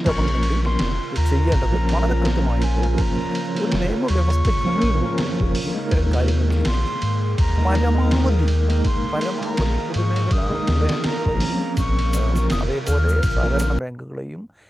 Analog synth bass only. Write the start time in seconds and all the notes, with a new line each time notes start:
0.06 A#1
0.80 F1
1.17 D#2
1.53 A#1
3.73 F1
4.09 D#2
4.82 A#1
5.40 F1
5.92 D#2
6.65 A#1
7.02 G#2
7.38 D#2
9.58 A#1
9.95 G#2
10.68 D#2
11.26 A#1
11.77 A#1
12.51 F1
12.87 D#2
13.24 A#1